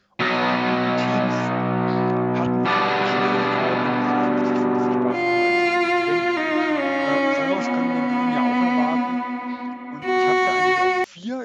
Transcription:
0.20 B2 F#3 B3 D#4
2.65 B2 G3 B3 D4
5.14 F4
6.37 D#4
6.78 C#4
7.62 B3
10.05 F#4

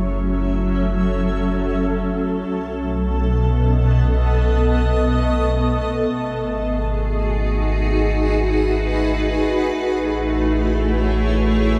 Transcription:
Already playing: F#1 F#3 A3 C#4 E4 C#5 E5
0.01 A4
2.48 B1 B2
2.93 B3
3.21 D#5
6.13 G#1 G#4
6.62 F#4
6.79 D#4
7.76 B4
9.72 A1 A3
9.91 E4
10.46 G#4 C#5

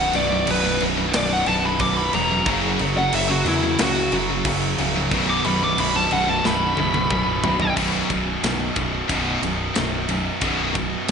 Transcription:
Already playing: B0 B1 F#2 B2 D3 B3 E4 B4 F#5
0.13 B0 B1 F#2 B2 D5, crash
0.32 B1 F#2
0.47 B0 B1 F#2 B2 B4, crash
0.65 B1 F#2
0.80 B0 B1 F#2 B2, crash
0.97 B1 F#2
1.13 B0 B1 F#2 B2 D5, snare, crash
1.33 F#5
1.46 B0 B1 F#2 B2 A5, crash
1.65 B1 F#2 B5
1.79 B0 B1 F#2 B2 D6, kick, crash
1.97 B5
2.13 E1 B1 F#2 B2 A#5, crash
2.31 B1 F#2
2.46 F#1 F#2 C#3 F#3 F#4 A#4, kick, crash
2.50 C#3 A#3
2.79 F#1 F#2 C#3 F#3, crash
2.98 F#2 C#3 F#5
3.13 F#1 F#2 C#3 F#3 E5, crash
3.30 F#2 C#3 F#4
3.45 E2 F#2 C#3 F#3 E4, crash
3.63 F#2 C#3
3.79 C#2 F#2 C#3 F#3 F#4, snare, crash
4.12 F#1 F#2 C#3 F#3, crash
4.29 F#2 C#3
4.45 F#1 F#2 C#3 F#3, kick, crash
4.78 C#1 F#2 C#3 F#3, crash
4.96 F#2 C#3
5.11 B0 B1 F#2 B2 D3 B3 B4, kick, crash
5.30 D6
5.44 B0 B1 F#2 B2 B5, crash
5.63 B1 F#2 D6
5.78 B0 B1 F#2 B2 B5, crash
5.95 B1 F#2 A5
6.11 B0 B1 F#2 B2 F#5, crash
6.28 B1 F#2 A5
6.44 B0 B1 F#2 B2 B5, snare
6.77 B0 B1 F#2 B2, high tom
6.94 B1 F#2, high tom
7.10 B0 B1 F#2 B2, kick, mid tom
7.44 B0 B1 F#2 B2, floor tom
7.60 B1 F#2, floor tom
7.76 B0 B1 F#2 B2, kick, crash
8.10 B0 B1 F#2 B2, kick, ride
8.43 B1 F#2 B2, snare, ride
8.76 B0 B1 F#2 B2, kick, ride
9.08 B0 B1 F#2 B2, kick, ride
9.42 B0 B1 F#2 B2, ride
9.74 B0 B1 F#2 B2, snare, ride
10.09 B1 F#2 B2, ride
10.41 B0 B1 F#2 B2, kick, ride
10.75 B1 F#2 B2, kick, ride

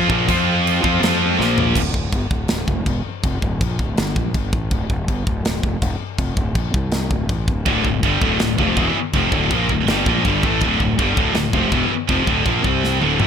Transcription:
Already playing: F4
0.09 A#1 A#2 F3 A#3, kick
0.28 F2 F3 C4 F4, kick, crash
0.67 crash
0.83 F2 F3 C4 F4, kick
1.01 F2 F3 C4 F4, snare, crash
1.37 A#1 A#2 F3 A#3, snare
1.58 floor tom
1.75 D1, kick, crash, china
1.94 D1, kick
2.13 G1, kick, china
2.30 D1, kick
2.48 D1, snare, china
2.68 F1, kick
2.86 E1, kick, china
3.06 muted fingered electric bass stroke
3.24 F1, kick, china
3.42 D1, kick
3.61 A#1, kick, china
3.79 D1, kick
3.97 G1, snare, china
4.16 A#1, kick
4.34 G1, kick, china
4.53 A1, kick
4.71 D1, kick, china
4.90 D1, kick
5.08 G1, kick, china
5.27 D1, kick
5.45 D1, snare, china
5.63 F1, kick
5.82 E1, kick, china
6.00 muted fingered electric bass stroke
6.18 F1, kick, china
6.37 D1, kick
6.55 A#1, kick, china
6.74 C2, kick
6.91 snare, china
7.11 D1, kick
7.29 A1, kick, china
7.48 D1, kick
7.65 D1 D2 A2 D3, kick, china
7.85 D1 D2 A2, kick
8.03 G1 G2 D3 G3, kick, china
8.22 D1 D2 A2 D3, kick
8.39 D1 D2 A2, snare, china
8.59 F1 F2 C3 F3, kick
8.76 E1 E2 B2 E3, kick, china
8.94 muted fingered electric bass stroke, muted distorted electric guitar stroke
9.13 F1 F2 C3 F3, kick, china
9.32 D1 D2 A2 D3, kick
9.51 A#1 A#2 F3 A#3, kick, china
9.69 D1 D2 A2, kick
9.88 G1 G2 D3 G3, snare, china
10.06 A#1 A#2 F3 A#3, kick
10.23 G1 G2 D3 G3, kick, china
10.27 G2
10.43 A1 A2 E3 A3, kick
10.61 D1 D2 A2 D3, kick, china
10.79 D1 D2 A2, kick
10.98 G1 G2 D3 G3, kick, china
11.17 D1 D2 A2 D3, kick
11.34 D1 D2 A2, snare, china
11.53 F1 F2 C3 F3, kick
11.71 E1 E2 B2 E3, kick, china
11.90 muted fingered electric bass stroke, muted distorted electric guitar stroke
12.09 F1 F2 C3 F3, kick, china
12.27 D1 D2 A2 D3, kick
12.46 A#1 A#2 F3 A#3, kick, china
12.64 C2 C3 G3 C4, kick
12.84 snare
13.01 D1 D2 A2 D3, high tom
13.19 A1 A2 E3 A3, mid tom

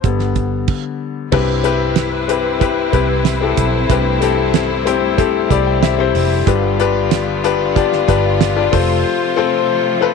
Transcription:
0.04 G1 D3 G3 B3, kick, closed hi-hat
0.19 snare
0.36 kick, closed hi-hat
0.68 kick, crash
1.32 C2 G2 G3 C4 E4 G4 B4, kick, crash
1.64 C4 E4 G4 B4, closed hi-hat
1.96 snare, closed hi-hat
2.28 C4 E4 G4 B4, closed hi-hat
2.60 C4 E4 G4 B4, kick, closed hi-hat
2.93 C2 C4 E4 G4 B4, kick, closed hi-hat
3.25 snare, closed hi-hat
3.41 C4 E4 G4 A4
3.57 B1, kick, closed hi-hat
3.90 C2 G2 A3 C4 E4 G4 B4, kick, closed hi-hat
4.21 C4 E4 G4 A4, closed hi-hat
4.54 snare, closed hi-hat
4.85 C4 E4 G4 C5, closed hi-hat
5.17 C4 E4 G4 A4, kick, closed hi-hat
5.50 C2 C4 E4 G4 D5 B5, kick, closed hi-hat
5.67 G5
5.83 E5, snare, closed hi-hat
5.98 C4 E4 G4 C5
6.15 F1, open hi-hat
6.47 G1 G2 D3 B3 D4 F4 G4 B4, kick, closed hi-hat
6.79 D4 F4 G4 B4, closed hi-hat
7.11 snare, closed hi-hat
7.44 D4 F4 G4 B4, closed hi-hat
7.75 D4 F4 G4 D5, kick, closed hi-hat
7.93 snare
8.08 G1 D4 F4 G4 B4, kick, closed hi-hat
8.41 snare, closed hi-hat
8.56 D4 F4 G4 D5
8.72 F1 C3 F3 A3 C4 F4 A4 C5, kick, open hi-hat
9.37 C4 F4 A4 C5
10.01 C4 F4 A4 B4

